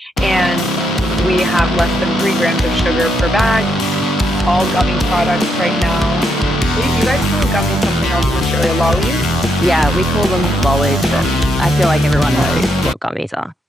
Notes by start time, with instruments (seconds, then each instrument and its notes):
0.17 distorted electric guitar C3 E3 G3 C4 E4, kick, open hi-hat
0.58 distorted electric guitar E3 G3 C4 E4, open hi-hat
0.77 distorted electric guitar G3 C4 E4
0.96 distorted electric guitar A2 E3 A3 C4 E4, kick, open hi-hat
1.18 kick
1.37 distorted electric guitar E3 A3 C4 E4, open hi-hat
1.57 distorted electric guitar E3 G3 B3 E4, kick
1.77 distorted electric guitar E3 G3 B3 E4, kick, open hi-hat
2.19 distorted electric guitar E3 G3 B3 E4, open hi-hat
2.38 distorted electric guitar G3 B3 E4
2.58 distorted electric guitar B2 F#3 B3 D#4, kick, open hi-hat
2.79 kick
2.99 distorted electric guitar B2 F#3 B3 D#4, open hi-hat
3.19 distorted electric guitar F#3 B3 D#4, kick
3.39 distorted electric guitar G2 D3 G3 B3 D4, kick, open hi-hat
3.79 distorted electric guitar D3 G3 B3 D4, open hi-hat
3.99 distorted electric guitar G3 B3 D4
4.19 distorted electric guitar G2 D3 G3 B3 D4, kick, open hi-hat
4.40 kick
4.60 distorted electric guitar D3 G3 B3 D4, open hi-hat
4.80 distorted electric guitar G3 B3 D4, kick
5.00 distorted electric guitar D3 F#3 A3 D4, kick, open hi-hat
5.41 distorted electric guitar D3 F#3 A3 D4, snare, open hi-hat
5.61 distorted electric guitar F#3 A3 D4
5.82 distorted electric guitar D3 F#3 A3 D4, kick, open hi-hat
6.02 kick
6.22 distorted electric guitar D3 F#3 A3 D4, snare, open hi-hat
6.42 distorted electric guitar F#3 A3 D4, kick
6.61 fingered electric bass E1, distorted electric guitar E2, kick, crash
6.82 open hi-hat
7.01 snare, open hi-hat
7.21 fingered electric bass G1, distorted electric guitar G2, open hi-hat
7.42 kick, open hi-hat
7.63 open hi-hat
7.82 fingered electric bass E1, distorted electric guitar E2, snare, open hi-hat
8.03 fingered electric bass C2, distorted electric guitar C3, open hi-hat
8.23 kick, open hi-hat
8.41 fingered electric bass D2, distorted electric guitar D3, open hi-hat
8.62 snare, open hi-hat
8.83 open hi-hat
8.93 kick
9.01 fingered electric bass B1, distorted electric guitar B2, kick, open hi-hat
9.22 fingered electric bass E1, distorted electric guitar E2, open hi-hat
9.42 fingered electric bass F#1, distorted electric guitar F#2, snare, open hi-hat
9.62 fingered electric bass C2, distorted electric guitar C3, open hi-hat
9.83 fingered electric bass E1, distorted electric guitar E2, kick, open hi-hat
10.03 open hi-hat
10.23 snare, open hi-hat
10.43 fingered electric bass G1, distorted electric guitar G2, open hi-hat
10.63 kick, open hi-hat
10.83 open hi-hat
11.02 fingered electric bass E1, distorted electric guitar E2, snare, open hi-hat
11.22 fingered electric bass C2, distorted electric guitar C3, open hi-hat
11.42 kick, open hi-hat
11.62 fingered electric bass D2, distorted electric guitar D3, open hi-hat
11.82 snare, open hi-hat
12.02 open hi-hat
12.13 kick
12.22 fingered electric bass B1, distorted electric guitar B2, kick, open hi-hat
12.41 fingered electric bass E1, distorted electric guitar E2, open hi-hat
12.61 fingered electric bass F#1, distorted electric guitar F#2, snare, open hi-hat
12.82 fingered electric bass C2, distorted electric guitar C3, open hi-hat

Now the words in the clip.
And we have less than three grams of sugar per bag. All gummy products right now. What you guys call gummies something else in Australia? Lollies? Yeah, we call them lollies, but I feel like everyone knows what gummies are.